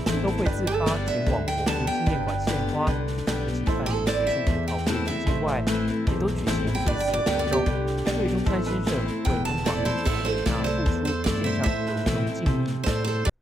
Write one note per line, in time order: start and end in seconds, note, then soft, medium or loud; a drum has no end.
0.00 0.43 E2 loud
0.00 0.25 E4 medium
0.06 0.40 A1 medium
0.06 0.45 E3 medium
0.06 0.45 A3 medium
0.06 0.46 C4 medium
0.06 0.42 E4 medium
0.06 0.46 E4 medium
0.06 0.42 A4 medium
0.06 0.43 C5 medium
0.06 0.25 E5 medium
0.06 snare loud
0.06 hi-hat pedal medium
0.26 0.45 A5 medium
0.26 snare soft
0.37 snare soft
0.45 1.08 G1 medium
0.45 1.23 G2 medium
0.45 0.64 D4 loud
0.45 0.64 G4 loud
0.45 0.64 B4 loud
0.45 kick loud
0.45 snare soft
0.66 0.84 D4 medium
0.66 0.84 G4 medium
0.66 0.86 A4 loud
0.66 0.84 B4 medium
0.66 snare soft
0.86 1.24 D3 medium
0.86 1.25 G3 medium
0.86 1.25 B3 medium
0.86 1.22 D4 medium
0.86 1.22 G4 medium
0.86 1.25 G4 medium
0.86 1.23 B4 medium
0.86 1.06 D5 medium
0.86 snare loud
0.86 hi-hat pedal medium
1.07 1.46 E5 medium
1.07 snare soft
1.27 1.89 D2 medium
1.27 1.65 D3 medium
1.27 1.63 D4 medium
1.27 1.63 G4 medium
1.27 1.63 B4 medium
1.27 kick loud
1.27 snare soft
1.47 1.67 G5 medium
1.47 snare soft
1.57 snare soft
1.66 1.86 D3 medium
1.66 1.86 G3 medium
1.66 1.86 B3 medium
1.66 2.03 D4 medium
1.66 2.03 G4 medium
1.66 1.86 G4 medium
1.66 2.03 B4 medium
1.66 1.87 A5 medium
1.66 snare loud
1.66 hi-hat pedal medium
1.86 2.07 B3 soft
1.86 2.06 G4 medium
1.86 3.04 G5 medium
1.86 snare soft
2.06 2.69 G1 medium
2.06 2.83 G2 medium
2.06 2.24 D4 loud
2.06 2.25 G4 medium
2.06 2.25 B4 loud
2.06 kick loud
2.06 snare soft
2.26 2.45 D4 medium
2.26 2.45 G4 medium
2.26 2.45 B4 medium
2.26 snare soft
2.47 2.85 D3 medium
2.47 2.85 G3 medium
2.47 2.86 B3 medium
2.47 2.83 D4 medium
2.47 2.83 G4 medium
2.47 2.86 G4 medium
2.47 2.83 B4 loud
2.47 snare loud
2.47 hi-hat pedal medium
2.67 snare soft
2.87 3.21 C2 medium
2.87 3.26 D3 medium
2.87 3.23 D4 medium
2.87 3.23 G4 medium
2.87 3.23 B4 medium
2.87 kick loud
2.87 snare soft
3.07 snare soft
3.17 snare soft
3.27 3.61 B1 medium
3.27 3.46 D3 medium
3.27 3.47 G3 medium
3.27 3.47 B3 medium
3.27 3.63 D4 medium
3.27 3.63 G4 medium
3.27 3.46 G4 medium
3.27 3.63 B4 medium
3.27 snare loud
3.27 hi-hat pedal medium
3.47 3.67 B3 soft
3.47 3.66 G4 medium
3.47 snare soft
3.66 4.29 A1 medium
3.66 4.42 A2 medium
3.66 3.85 E4 loud
3.66 3.85 A4 loud
3.66 3.85 C5 loud
3.66 kick loud
3.66 snare soft
3.86 4.05 E4 medium
3.86 4.06 A4 loud
3.86 4.05 A4 medium
3.86 4.05 C5 medium
3.86 snare soft
4.06 4.44 E3 medium
4.06 4.45 A3 medium
4.06 4.45 C4 medium
4.06 4.43 E4 medium
4.06 4.45 E4 loud
4.06 4.43 A4 medium
4.06 4.43 C5 medium
4.06 4.26 D5 medium
4.06 snare loud
4.06 hi-hat pedal medium
4.27 4.66 E5 medium
4.27 snare soft
4.46 5.23 E2 medium
4.46 5.09 E2 medium
4.46 4.83 E4 medium
4.46 4.83 A4 medium
4.46 4.83 C5 medium
4.46 kick loud
4.46 snare soft
4.67 4.87 G5 medium
4.67 snare soft
4.77 snare soft
4.86 5.06 E3 medium
4.86 5.06 A3 medium
4.86 5.07 C4 medium
4.86 5.22 E4 medium
4.86 5.06 E4 medium
4.86 5.23 A4 medium
4.86 5.23 B4 medium
4.86 5.07 A5 medium
4.86 snare loud
4.86 hi-hat pedal medium
5.07 5.27 C4 medium
5.07 5.26 E4 medium
5.07 6.24 E5 medium
5.07 snare soft
5.26 5.89 A1 medium
5.26 6.03 A2 medium
5.26 5.44 E4 loud
5.26 5.44 A4 medium
5.26 5.45 C5 loud
5.26 kick loud
5.26 snare soft
5.46 5.65 E4 medium
5.46 5.64 A4 medium
5.46 5.65 C5 medium
5.46 snare soft
5.67 5.86 E3 medium
5.67 5.87 A3 medium
5.67 5.87 C4 medium
5.67 6.03 E4 medium
5.67 5.86 E4 medium
5.67 6.03 A4 medium
5.67 6.03 B4 medium
5.67 snare loud
5.67 hi-hat pedal medium
5.87 6.07 C4 soft
5.87 6.06 E4 medium
5.87 snare soft
6.07 6.41 B1 medium
6.07 6.83 E2 medium
6.07 6.43 E4 medium
6.07 6.43 A4 medium
6.07 6.43 C5 medium
6.07 kick loud
6.07 snare soft
6.27 snare soft
6.37 snare soft
6.46 6.81 A1 medium
6.46 6.66 E3 medium
6.46 6.66 A3 medium
6.46 6.66 C4 loud
6.46 6.83 E4 medium
6.46 6.66 E4 medium
6.46 6.83 A4 medium
6.46 6.83 C5 loud
6.46 snare loud
6.46 hi-hat pedal medium
6.66 6.87 C4 soft
6.66 6.86 E4 medium
6.66 snare soft
6.75 6.87 G5 medium
6.75 snare soft
6.86 7.18 G1 loud
6.86 7.63 G2 medium
6.86 7.05 D4 loud
6.86 7.05 G4 medium
6.86 7.05 B4 loud
6.86 7.00 D5 loud
6.86 kick loud
6.86 snare soft
7.00 7.13 G5 medium
7.07 7.25 D4 medium
7.07 7.25 G4 medium
7.07 7.25 B4 medium
7.07 snare soft
7.14 7.26 D5 loud
7.26 7.61 D2 medium
7.26 7.45 D3 medium
7.26 7.46 G3 medium
7.26 7.46 B3 medium
7.26 7.62 D4 medium
7.26 7.63 G4 medium
7.26 7.45 G4 loud
7.26 7.63 B4 medium
7.26 7.40 G5 medium
7.26 snare loud
7.26 hi-hat pedal medium
7.39 7.52 D5 loud
7.46 7.67 B3 medium
7.46 7.66 G4 medium
7.46 snare soft
7.53 8.30 G4 loud
7.66 8.01 C2 medium
7.66 8.04 D3 medium
7.66 8.02 D4 medium
7.66 8.02 G4 medium
7.66 8.02 B4 medium
7.66 kick loud
7.66 snare soft
7.87 snare soft
7.97 snare soft
8.05 8.40 B1 medium
8.05 8.25 D3 medium
8.05 8.25 G3 medium
8.05 8.26 B3 medium
8.05 8.42 D4 medium
8.05 8.42 G4 medium
8.05 8.24 G4 medium
8.05 8.42 D5 loud
8.05 snare loud
8.05 hi-hat pedal medium
8.25 8.46 B3 medium
8.25 8.45 G4 medium
8.25 snare soft
8.37 snare soft
8.46 9.08 A1 loud
8.46 9.22 A2 medium
8.46 8.64 E4 loud
8.46 8.64 A4 loud
8.46 8.64 C5 loud
8.46 kick loud
8.46 snare soft
8.66 8.84 E4 medium
8.66 8.84 A4 medium
8.66 8.84 B4 loud
8.66 snare soft
8.86 9.06 E3 medium
8.86 9.06 A3 medium
8.86 9.06 C4 medium
8.86 9.22 E4 medium
8.86 9.04 E4 loud
8.86 9.22 A4 medium
8.86 9.22 C5 loud
8.86 snare loud
8.86 hi-hat pedal medium
9.06 9.26 C4 soft
9.06 9.25 E4 medium
9.06 snare soft
9.25 9.88 E1 medium
9.25 10.02 E2 loud
9.25 9.62 E4 medium
9.25 9.62 A4 medium
9.25 9.62 B4 medium
9.25 9.45 G5 medium
9.25 kick loud
9.25 snare soft
9.45 9.84 A5 loud
9.45 snare soft
9.57 snare soft
9.64 9.84 E3 medium
9.64 9.85 A3 medium
9.64 9.85 C4 medium
9.64 10.02 E4 medium
9.64 9.84 E4 medium
9.64 10.02 A4 medium
9.64 9.85 A4 medium
9.64 10.02 C5 medium
9.64 9.85 D5 medium
9.64 snare loud
9.64 hi-hat pedal medium
9.85 10.06 C4 soft
9.85 10.05 E4 medium
9.85 10.04 A4 medium
9.85 10.06 C5 medium
9.85 10.05 A5 medium
9.85 snare soft
9.96 snare soft
10.05 10.45 A1 medium
10.05 10.82 A2 medium
10.05 10.24 E4 loud
10.05 10.25 E4 medium
10.05 10.25 A4 medium
10.05 10.24 A4 medium
10.05 10.24 C5 loud
10.05 kick loud
10.05 snare soft
10.05 crash loud
10.25 10.44 E4 medium
10.25 10.44 A4 medium
10.25 10.45 A4 medium
10.25 10.44 C5 medium
10.25 snare soft
10.36 snare soft
10.46 10.85 C2 medium
10.46 10.65 E3 medium
10.46 10.65 A3 medium
10.46 10.65 C4 medium
10.46 10.82 E4 medium
10.46 10.64 E4 medium
10.46 10.82 A4 medium
10.46 10.65 A4 medium
10.46 10.82 C5 medium
10.46 10.64 D5 medium
10.46 kick medium
10.46 snare loud
10.46 hi-hat pedal medium
10.64 10.86 C4 soft
10.64 10.85 E4 medium
10.64 11.03 A4 medium
10.64 11.04 C5 medium
10.64 snare soft
10.86 11.62 E2 medium
10.86 11.25 E2 medium
10.86 11.22 E4 medium
10.86 11.22 A4 medium
10.86 11.22 C5 medium
10.86 kick loud
10.86 snare soft
11.05 11.25 A4 medium
11.05 11.24 C5 medium
11.05 snare soft
11.24 11.65 G2 medium
11.24 11.64 E3 medium
11.24 11.64 A3 medium
11.24 11.64 C4 medium
11.24 11.62 E4 medium
11.24 11.65 E4 medium
11.24 11.45 A4 medium
11.24 11.62 A4 medium
11.24 11.62 C5 medium
11.24 11.46 D5 medium
11.24 kick medium
11.24 snare loud
11.24 hi-hat pedal medium
11.44 11.65 C5 medium
11.44 11.62 E5 medium
11.44 snare soft
11.64 12.05 A2 medium
11.64 12.42 A2 medium
11.64 11.84 E4 medium
11.64 11.84 A4 medium
11.64 12.82 C5 medium
11.64 11.84 C5 loud
11.64 12.88 E5 loud
11.64 kick loud
11.64 snare soft
11.86 12.04 E4 medium
11.86 12.04 A4 medium
11.86 12.04 B4 medium
11.86 snare soft
11.96 snare soft
12.06 12.25 B2 medium
12.06 12.25 E3 medium
12.06 12.26 A3 medium
12.06 12.26 C4 medium
12.06 12.42 E4 medium
12.06 12.25 E4 medium
12.06 12.42 A4 medium
12.06 12.43 C5 medium
12.06 kick medium
12.06 snare loud
12.06 hi-hat pedal medium
12.26 12.47 C4 soft
12.26 12.45 E4 medium
12.26 muted fingered electric bass stroke soft
12.26 snare soft
12.46 12.85 C3 medium
12.46 12.84 C3 medium
12.46 12.82 E4 medium
12.46 12.82 A4 medium
12.46 12.82 C5 medium
12.46 kick loud
12.46 snare soft
12.67 snare soft
12.84 13.25 A2 medium
12.84 13.24 A2 medium
12.84 13.22 E4 medium
12.84 13.05 A4 medium
12.84 13.22 A4 medium
12.84 13.03 C5 medium
12.84 13.22 D5 medium
12.84 kick medium
12.84 snare loud
12.84 hi-hat pedal medium
13.04 13.25 A4 medium
13.04 13.24 C5 medium
13.04 snare soft
13.25 13.30 D4 medium
13.25 13.30 G4 loud
13.25 13.30 D5 loud
13.25 kick loud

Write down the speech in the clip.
都会自发前往国父纪念馆献花，以及办理学术研讨会致敬外，也都举行追思活动。对中山先生为中华民族伟大付出献上由衷敬意。